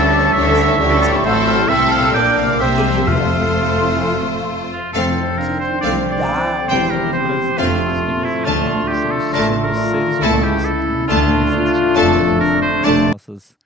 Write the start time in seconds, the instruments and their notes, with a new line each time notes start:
Already playing: double bass section D2, cello section D3, harp D3 C#4 E4 G4 A4, french horn section G3 C#4, bassoon A3, clarinet A4, oboe A5, flute section E6
0.00 viola section C#4, violin section E4 A4
0.11 viola section E4, violin section G4 C#5, flute section D6
0.22 viola section C#4, violin section E4 A4
0.33 double bass section D2, cello section D3, viola section E4, violin section G4 C#5, oboe E5, flute section C#6
0.46 viola section C#4, violin section E4 A4
0.56 viola section E4, violin section G4 C#5, flute section C#6
0.68 viola section C#4, violin section E4 A4
0.79 double bass section D2, cello section D3, bassoon G3, viola section E4, clarinet G4, violin section G4 C#5
0.91 viola section C#4, violin section E4 A4
1.02 viola section E4, violin section G4 C#5, clarinet G4, oboe A4
1.06 harp A2
1.11 harp C4 E4, viola section C#4, violin section E4 A4
1.20 double bass section A1, harp A4
1.25 cello section A2, bassoon A3, french horn section A3 E4, viola section C4, violin section E4 A4, clarinet A4, oboe C5, flute section E6
1.47 flute section F6
1.69 double bass section C2, cello section C3, viola section C4, bassoon C4, violin section E4 A4, clarinet A4, oboe E5, flute section E6
1.91 oboe F5
1.98 harp A#2
2.02 harp A#3
2.06 harp D4
2.11 french horn section D4, violin section D4, harp D5, oboe G5
2.15 double bass section A#1, cello section A#2, french horn section A#3, viola section A#3, bassoon D4, clarinet A#4, violin section D5, flute section D6
2.38 oboe F5
2.43 harp C3
2.47 harp A#3
2.52 harp G4
2.56 harp C5, oboe E5
2.60 double bass section C2, cello section C3, viola section A#3, bassoon C4, french horn section C4, violin section G4 C5, clarinet C5, flute section C6
2.89 harp F3
2.94 harp A3
2.98 harp F4
3.03 harp C5
3.07 double bass section F1, timpani F2, cello section F2, bassoon A3, viola section A3, french horn section A3, violin section F4 C5, clarinet A4, oboe F5, flute section C6
4.72 oboe F4
4.93 double bass section F1, cello section F2, harp F3, viola section A3, french horn section C4, bassoon C4, violin section C4 F5, oboe A4, clarinet C5
5.09 harp C4
5.23 harp C5
5.38 french horn section D4, oboe A#4, harp F5
5.53 harp C5
5.60 oboe C5
5.68 harp F4
5.81 cello section C2, double bass section C2, harp F3, viola section A3, violin section C4 F5, oboe D5
5.98 harp C4
6.12 harp C5, oboe D5
6.25 french horn section C4, harp F5
6.42 harp C5
6.56 harp F4
6.68 double bass section E1, cello section E2, harp E3, viola section G3, violin section C4 G5, french horn section E4, clarinet G4, oboe C5
6.85 harp E4
6.91 oboe A#4
6.99 harp G4
7.13 french horn section C4, oboe C5, harp C5
7.29 harp G4
7.43 harp C4
7.57 double bass section F1, cello section F2, harp F3, bassoon A3, viola section A3, violin section C4 F5, french horn section D4, oboe F4, clarinet F4
7.72 harp C4
7.86 harp A4
8.01 french horn section C4, harp F5
8.16 harp C5
8.24 oboe E4
8.30 harp A4
8.45 double bass section D2, cello section D2, harp D3, viola section A3, violin section D4 A5, french horn section D4, oboe F4
8.60 harp A3
8.74 harp F4
8.88 oboe G4, harp D5
9.04 harp A4
9.11 oboe A4
9.19 harp F4
9.33 double bass section A1, cello section A2, harp D3, viola section A3, violin section D4 A5, oboe A#4
9.48 harp A3
9.63 harp F4, oboe A#4
9.77 french horn section F4, harp D5
9.92 harp A4
10.06 harp F4
10.21 double bass section C#2, cello section C#2, harp C#3, viola section A3, violin section E4 A5, clarinet E4, french horn section E4, oboe A4
10.35 harp C#4
10.43 oboe G4
10.50 harp E4
10.65 oboe A4, harp A4
10.80 harp E4
10.95 harp A3
11.08 double bass section D2, cello section D2, harp D3, bassoon A3, viola section A3, violin section D4 A5, french horn section D4, clarinet D4, oboe F4
11.23 harp A3
11.38 harp A4
11.52 french horn section F4, harp D5
11.67 harp A4
11.74 oboe F4
11.81 harp D4
11.95 double bass section F1, harp F2, cello section F2, viola section A3, violin section D4 A5, oboe A4
12.11 harp F3
12.25 harp D4
12.40 french horn section D4, harp A4, oboe A#4
12.55 harp D4
12.62 oboe C5
12.69 harp A3
12.84 double bass section F1, harp F2, cello section F2, viola section A3, violin section D4 A5, french horn section D4, oboe D5
12.98 harp F3